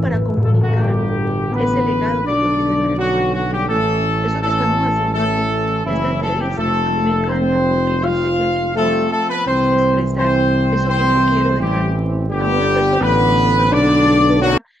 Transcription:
Already playing: A1 E3 E4
0.02 A2 B4
0.13 A2
0.21 A2
0.29 A2
0.37 A2
0.41 A2 A3 A4
0.53 A2
0.61 A2 F#3 F#4
0.68 A2
0.78 G1 D3 G3 B3 G4
1.51 A1 D3 B3 B4
2.24 B1 D3 D4 D5
2.97 D3 F#3 C#4 F#4
3.34 F#3 F#4
3.52 G3 G4
3.69 A1 E3 A3 C#4 A4
4.41 E3 A3 C#4 A4
5.13 E3 A3 C#4 A4
5.85 F#1 E3 C#4 E4
6.21 A3 A4
6.39 G3 G4
6.56 F1 F3 A3 C4 A4
7.29 F3 C4 C5
8.02 F3 C4 F4 F5
8.75 F3 A3 C4 A4
9.11 A3 A4
9.29 B3 B4
9.45 C2 E3 C4 C5
10.17 E3 C4 C5
10.88 E3 C4 C5
11.58 A1 E3 G3 C4 G4
12.29 G1 D3 G3 B3 G4
13.00 A1 D3 B3 B4
13.71 B1 D3 D4 D5
14.41 D3 F#3 C#4 F#4

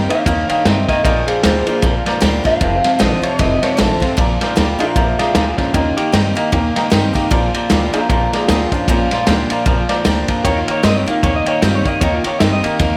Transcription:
Already playing: D#3 D#4
0.09 D#3 A#3 D#4 G4 C#5 D#5 F5 G5 A#5, muted upright bass stroke, ride
0.25 D#2 G2 D#3 A#3 C#5 D#5 F5 G5 A#5, kick, ride
0.48 D#3 A#3 C#5 D#5 F5 G5 A#5, muted upright bass stroke, ride
0.64 G2 C3 D#3 C4 A#4 D#5 G5 A#5, snare, ride
0.88 D#3 A#3 A#4 D#5 G5 A#5, muted upright bass stroke, kick, snare, ride
1.04 A#1 A#2 F3 A#4 D5 D#5 F5 A#5, kick, ride
1.27 A#2 F3 G#4 C5 D5 F5 A#5, muted upright bass stroke, ride
1.43 D2 A#2 F3 G3 A#3 D4 F4 G#4 C5 D5 F5 A#5, snare, ride
1.66 A#2 F3 D4 F4 G#4 C5 D5 F5 A#5, muted upright bass stroke, ride
1.82 A#1 F2 A#2 F3 A#4 D5 F5 A#5, kick, snare, ride
2.06 A#2 F3 D5 F5 A#5, muted upright bass stroke, snare, ride
2.20 D2 A#2 F3 G3 A#3 D4 F4 D5 F5 A#5, snare, ride
2.44 A#2 F3 D4 F4 D5 F5 A#5, muted upright bass stroke, kick, snare, ride
2.61 F1 F2 C3 C5 F5 A5, kick, ride
2.84 F2 C3 C5 F5 A5, muted upright bass stroke, snare, ride
2.99 A1 F2 D3 F3 A3 C4 F4 C5 D#5 F5 A5, snare, ride
3.22 F2 C3 C4 F4 C5 C#5 F5 A5, muted upright bass stroke, ride
3.39 F1 F2 C3 C5 D#5 F5 A5, kick, snare, ride
3.62 F2 C3 C5 C#5 F5 A5, muted upright bass stroke, snare, ride
3.77 A1 F2 D3 F3 A3 C4 F4 A4 C5 F5 A5, snare, ride
4.00 F2 C3 C4 F4 C5 F5 A5, muted upright bass stroke, kick, snare, ride
4.17 A#1 A#2 F3 D5 F5 A#5, kick, ride
4.41 A#2 F3 D5 F5 A#5, muted upright bass stroke, snare, ride
4.56 D2 A#2 F3 G3 A#3 D4 F4 D5 F5 A#5, snare, ride
4.79 A#2 F3 D4 F4 A#4 D5 F5 A#5, muted upright bass stroke, ride
4.95 A#1 A#2 C3 F3 F4 A#4 D5 F5 A#5, kick, ride
5.19 A#2 F3 F4 G#4 D5 F5 A#5, muted upright bass stroke, snare, ride
5.34 D2 A#2 D3 G3 F4 G#4 D5 F5 A#5, snare, ride
5.57 A#2 F3 C#4 F4 D5 F5 A#5, muted upright bass stroke, kick, snare, ride
5.74 D#2 D#3 A#3 C#4 F4 D#5 G5 A#5, kick, ride
5.97 D#3 A#3 G4 D#5 G5 A#5, muted upright bass stroke, ride
6.12 G2 D#3 G3 A#3 C4 D#4 G4 D#5 G5 A#5, snare, ride
6.35 D#3 A#3 D#4 G4 D#5 G5 A#5, muted upright bass stroke, ride
6.52 D#2 A#2 D#3 A#3 D#5 G5 A#5, kick, ride
6.75 D#3 A#3 D#5 G5 A#5, muted upright bass stroke, snare, ride
6.90 G2 D#3 G3 A#3 C4 D#4 G4 D#5 G5 A#5, snare, ride
7.13 D#3 A#3 D#4 G4 D#5 G5 A#5, muted upright bass stroke, kick, snare, ride
7.31 A#1 A#2 F3 D5 F5 A#5, kick, ride
7.54 A#2 F3 D5 F5 A#5, muted upright bass stroke, ride
7.70 D2 A#2 F3 G3 A#3 D4 F4 D5 F5 A#5, snare, ride
7.93 A#2 F3 D4 F4 A#4 D5 F5 A#5, muted upright bass stroke, ride
8.09 A#1 F2 A#2 F3 F4 A#4 D5 F5 A#5, kick, ride
8.32 A#2 F3 F4 G#4 D5 F5 A#5, muted upright bass stroke, snare, ride
8.48 D2 A#2 F3 G3 A#3 D4 F4 G#4 D5 F5 A#5, snare, ride
8.72 A#2 F3 C#4 D4 F4 D5 F5 A#5, kick, ride
8.88 A#1 A#2 F3 C#4 F4 D5 F5 A#5, kick, ride
9.11 A#2 F3 F4 D5 F5 A#5, muted upright bass stroke, snare, ride
9.27 D2 A#2 F3 G3 A#3 D4 F4 D5 F5 A#5, snare, ride
9.50 A#2 F3 D4 F4 D5 F5 A#5, muted upright bass stroke, ride
9.66 A#1 F2 A#2 F3 D5 F5 A#5, kick, ride
9.89 A#2 F3 D5 F5 A#5, muted upright bass stroke, snare, ride
10.05 D2 A#2 F3 G3 A#3 D4 F4 D5 F5 A#5, snare, ride
10.28 A#2 F3 D5 F5 A#5, muted upright bass stroke, kick, ride
10.44 D#2 D#3 A#3 C#5 D#5 G5 A#5, kick, ride
10.58 F4
10.68 D#3 A#3 C#5 D#5 G5 A#5, muted upright bass stroke, ride
10.83 G2 D#3 G3 A#3 C4 D#4 G4 D#5 G5 C6, snare, ride
10.97 C#5
11.06 D#3 A#3 D#4 F4 G4 D#5 G5 A#5, muted upright bass stroke, ride
11.23 D#2 A#2 D#3 A#3 C#5 D#5 G5 A#5, kick, ride
11.36 D#5
11.46 D#3 A#3 C#5 D#5 G5 A#5, muted upright bass stroke, ride
11.61 G2 D#3 G3 A#3 C4 D#4 F4 G4 D#5 G5 A#5, snare, ride
11.75 C#5
11.84 D#3 A#3 D#4 G4 D#5 G5 A#5, kick, ride
12.01 D#2 D#3 A#3 C#5 D#5 G5 A#5, kick, ride
12.13 F4
12.24 D#3 A#3 C#5 D#5 G5 A#5, muted upright bass stroke, ride
12.39 G2 D#3 G3 A#3 C4 D#4 G4 D#5 G5 A#5, snare, ride
12.52 D#5
12.63 D#3 A#3 D#4 G4 D#5 G5 A#5, muted upright bass stroke, ride
12.79 D#2 A#2 D#3 A#3 D#5 G5 A#5, kick, snare, ride

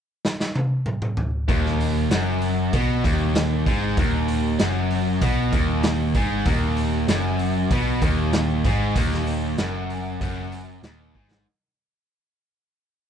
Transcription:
0.25 snare
0.40 snare
0.55 high tom
0.86 mid tom
1.02 mid tom
1.17 floor tom
1.48 D#1 D#2, kick, open hi-hat
1.66 snare
1.80 open hi-hat
2.10 F#1 F#2, snare, open hi-hat
2.42 open hi-hat
2.73 B1 B2, kick, open hi-hat
3.04 D#1 D#2, kick, open hi-hat
3.35 snare, open hi-hat
3.66 G#1 G#2, kick, open hi-hat
3.97 D#1 D#2, kick, open hi-hat
4.28 open hi-hat
4.59 F#1 F#2, snare, open hi-hat
4.90 open hi-hat
5.21 B1 B2, kick, open hi-hat
5.52 D#1 D#2, kick, open hi-hat
5.83 snare, open hi-hat
6.14 G#1 G#2, kick, open hi-hat
6.45 D#1 D#2, kick, open hi-hat
6.76 open hi-hat
7.08 F#1 F#2, snare, open hi-hat
7.39 open hi-hat
7.70 B1 B2, kick, open hi-hat
8.01 D#1 D#2, kick, open hi-hat
8.33 snare, open hi-hat
8.64 G#1 G#2, kick, open hi-hat
8.96 D#1 D#2, kick, open hi-hat
9.12 snare
9.27 open hi-hat
9.58 F#1 F#2, snare, open hi-hat
9.90 open hi-hat
10.21 F#1 F#2, kick, open hi-hat
10.52 open hi-hat
10.83 D#1 D#2, snare, open hi-hat
11.15 G#1 G#2, kick
11.32 snare

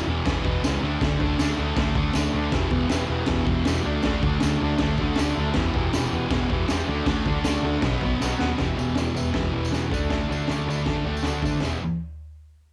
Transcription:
0.07 E1 E2 B2 E3
0.26 E1 E2 B2 E3, kick, snare, crash
0.44 E1 E2 B2 E3, kick
0.63 C#2 E2 B2 E3, snare, tambourine, crash
0.82 D2 D3 A3 D4
1.01 D2 D3 A3 D4, kick, snare, crash
1.19 D2 D3 A3 D4, kick
1.38 D2 D3 A3 D4, snare, tambourine, crash
1.57 D2 D3 A3 D4
1.76 D2 D3 A3 D4, kick, snare, crash
1.95 D2 D3 A3 D4, kick
2.13 D2 D3 A3 D4, snare, tambourine, crash
2.33 D2 D3 A3 D4
2.52 E1 E2 B2 E3 G4 B4 E5, kick, snare, crash
2.71 E1 E2 B2 E3 G4 B4 E5, kick
2.89 E1 E2 B2 E3 G4 B4 E5, snare, tambourine, crash
3.08 E1 E2 B2 E3 G4 B4
3.12 F#5
3.26 E1 E2 B2 E3 G4 B4 E5, kick, snare, crash
3.47 E1 E2 B2 E3 G4 B4 E5, kick
3.65 E1 E2 B2 E3 G4, snare, tambourine, crash
3.70 B4 E5
3.84 D2 D3 A3 D4 F#4 A4 D5
4.03 D2 D3 A3 D4, kick, snare, crash
4.22 D2 D3 A3 D4 F#4 A4 D5, kick
4.40 D2 D3 A3 D4 F#4 A4, snare, tambourine, crash
4.45 D5
4.61 D2 D3 A3 D4 F#4 A4 D5
4.78 D2 D3 A3 F#4 A4 C5, kick, snare, crash
4.82 D4
4.98 D2 D3 A3 D4 F#4 A4, kick
5.03 D5
5.15 D2 D3 F#4 A4 D5, snare, tambourine, crash
5.20 A3 D4
5.34 D2 D3 F#4 A4 E5
5.39 A3 D4
5.53 E1 E2 G4 B4 E5, kick, snare, crash
5.57 B2 E3
5.74 E1 E2 B2 E3 G4 B4 E5, kick
5.93 E1 E2 B2 E3 G4 B4, snare, tambourine, crash
5.97 G5
6.12 E1 E2 B2 E3 G4 B4 F#5
6.30 E1 E2 B2 E3 G4 B4 F#5, kick, snare, crash
6.50 E1 E2 B2 E3 G4 B4 E5, kick
6.68 E2 B2 G4 B4 G5, snare, tambourine, crash
6.73 E3
6.88 D2 D3 A3 D4 F#4 A4 D5
7.06 D2 D3 A3 D4, kick, snare, crash
7.25 D2 D3 A3 D4 F#4 A4 D5, kick
7.42 D2 D3 F#4 A4 D5, snare, tambourine, crash
7.47 A3 D4
7.61 D2 D3 F#4 A4 D5
7.65 A3 D4
7.80 B1 B2 F#4 B4 D#5, kick, snare, crash
7.85 F#3 B3
7.99 B1 B2 F#4 B4 D#5, kick
8.03 F#3 B3
8.20 B1 B2 F#3 F#4 B4 D#5, snare, tambourine
8.24 B3
8.39 D#2 B2 F#3 B3 F#4 B4 F#5, snare
8.58 E1 E2 B2 E3 G4 B4 E5, kick, snare, floor tom, tambourine
8.77 E1 E2 B2 E3 G4 B4 E5, floor tom, tambourine
8.89 tambourine
8.95 E1 E2 B2 E3 G4 B4 D5, snare, floor tom, tambourine
9.08 tambourine
9.15 E1 E2 B2 E3 G4 B4 E5, floor tom, tambourine
9.27 tambourine
9.33 E1 E2 B2 E3 G4 B4 E5, kick, snare, floor tom
9.53 E1 E2 B2 E3 G4 B4 E5, floor tom
9.65 tambourine
9.70 E1 E2 B2 E3 G4 B4 F#5, snare, floor tom
9.74 tambourine
9.90 D2 D3 A3 D4 F#4 A4 D5, kick, floor tom, tambourine
10.10 D2 D3 A3 D4, kick, snare, floor tom, tambourine
10.28 D2 D3 A3 D4 F#4 A4 D5, floor tom
10.32 tambourine
10.45 D3 A3 D4 F#4 A4 D5, snare, floor tom
10.50 D2, tambourine
10.61 F#4, tambourine
10.66 D2 D3 A3 D4 A4 D5 B5, floor tom
10.70 tambourine
10.80 tambourine
10.85 D2 D3 A3 D4 F#4 A4 D5 A5, kick, snare, floor tom
11.04 D2 D3 A3 F#4 A4 D5 G5, floor tom
11.08 D4
11.17 tambourine
11.23 D2 D3 A3 D4 F#4 A4 D5 F#5, snare, floor tom
11.27 tambourine
11.41 D2 D3 A3 D4 F#4 A4 C5 E5, kick, floor tom
11.45 tambourine
11.60 G4 B4 E5, snare, floor tom, splash
11.64 E1 E2 B2 E3, tambourine

